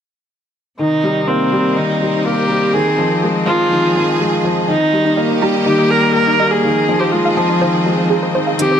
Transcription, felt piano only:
0.79 1.02 D#3 medium
1.03 1.17 G3 medium
1.28 1.51 A#3 medium
1.52 1.75 G3 medium
1.77 2.00 D#3 medium
2.01 2.24 G3 medium
2.25 2.48 A#3 medium
2.50 2.73 G3 medium
2.74 2.97 D#3 medium
2.98 3.12 F3 medium
3.23 3.46 G#3 medium
3.47 3.70 F3 medium
3.71 3.95 D#3 medium
3.95 4.19 F3 medium
4.20 4.43 G#3 medium
4.44 4.68 F3 medium
4.68 4.92 D#3 medium
4.93 5.07 G3 medium
5.17 5.41 A#3 medium
5.42 5.65 G3 medium
5.66 5.90 D#3 medium
5.91 6.14 G3 medium
6.15 6.39 A#3 medium
6.40 6.63 G3 medium
6.64 6.87 D#3 medium
6.89 7.03 F3 medium
7.13 7.36 G#3 medium
7.37 7.60 F3 medium
7.62 7.85 D#3 medium
7.86 8.09 G#3 medium
8.11 8.34 D#4 medium
8.35 8.58 D#4 medium
8.59 8.79 D#3 medium

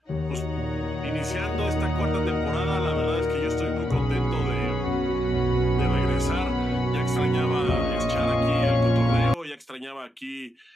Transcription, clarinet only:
0.08 2.02 C#5 medium
2.00 3.89 A#4 medium
3.90 4.86 G#4 medium
4.85 5.80 F#4 medium
5.79 6.45 G#4 medium
6.73 7.70 F#4 medium
7.69 8.64 D#5 medium
8.63 9.34 C#5 medium

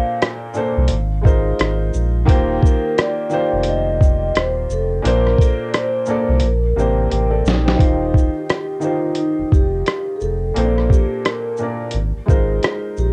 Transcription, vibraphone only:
0.00 0.18 F5 medium
2.58 2.63 C5 medium
2.64 2.99 A#4 medium
2.99 3.69 D5 loud
3.68 4.38 D#5 loud
4.38 4.72 C5 loud
4.72 5.03 A4 medium
5.07 5.41 A#4 medium
5.42 5.70 A4 medium
5.69 5.74 D5 medium
5.77 6.46 C5 medium
6.46 7.43 A#4 medium
7.49 8.39 D#4 medium
8.37 8.86 G4 medium
8.85 9.20 F4 medium
9.19 9.51 D#4 medium
9.53 10.12 G4 medium
10.16 10.21 G#4 medium
10.22 10.92 A4 medium
10.90 11.26 G4 medium
11.26 11.90 A#4 medium
12.99 13.12 G4 medium

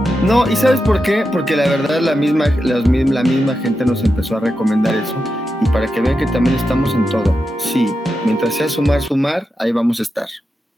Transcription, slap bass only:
0.00 0.38 C2 medium
0.45 0.76 G#2 medium
0.85 1.02 F2 loud
2.85 3.02 D#2 loud
3.87 4.01 G#2 medium
4.05 4.21 D#2 loud
6.06 6.78 A#1 medium
6.85 7.16 G2 medium
7.25 7.42 D#2 loud

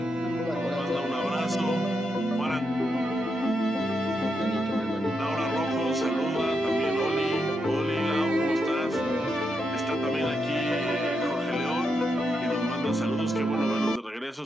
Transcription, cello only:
0.00 0.56 E4 medium
0.54 1.23 D4 medium
1.21 2.19 G3 medium
2.17 2.49 A3 medium
2.48 3.46 B3 medium
3.44 3.76 A3 medium
3.77 4.42 G3 medium
4.41 4.73 A3 medium
5.03 6.35 C4 medium
6.34 7.65 G4 loud
7.63 8.91 E4 medium
8.92 9.60 D4 medium
9.59 10.24 C4 medium
10.23 11.54 D4 medium
11.53 12.86 B3 medium
12.85 13.96 A3 medium

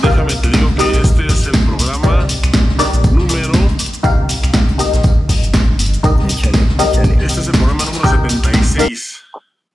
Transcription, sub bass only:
0.04 0.36 C2 medium
0.44 0.51 C2 loud
0.69 0.84 C2 medium
0.93 1.01 A#1 loud
1.79 1.89 C2 medium
2.04 2.36 C2 loud
2.44 2.51 C2 loud
2.68 2.84 C2 medium
2.93 3.06 A#1 loud
3.04 3.61 C2 loud
4.04 4.36 C2 loud
4.44 4.51 C2 loud
4.69 4.84 C2 medium
4.94 5.01 A#1 loud
5.44 5.59 G1 medium
5.69 5.76 A#1 medium
5.79 5.97 G1 loud
6.04 6.36 C2 loud
6.44 6.51 C2 loud
6.69 6.84 C2 medium
6.94 7.06 A#1 loud
7.04 7.61 C2 loud
8.04 8.36 C2 loud
8.44 8.51 C2 loud
8.69 8.84 C2 medium

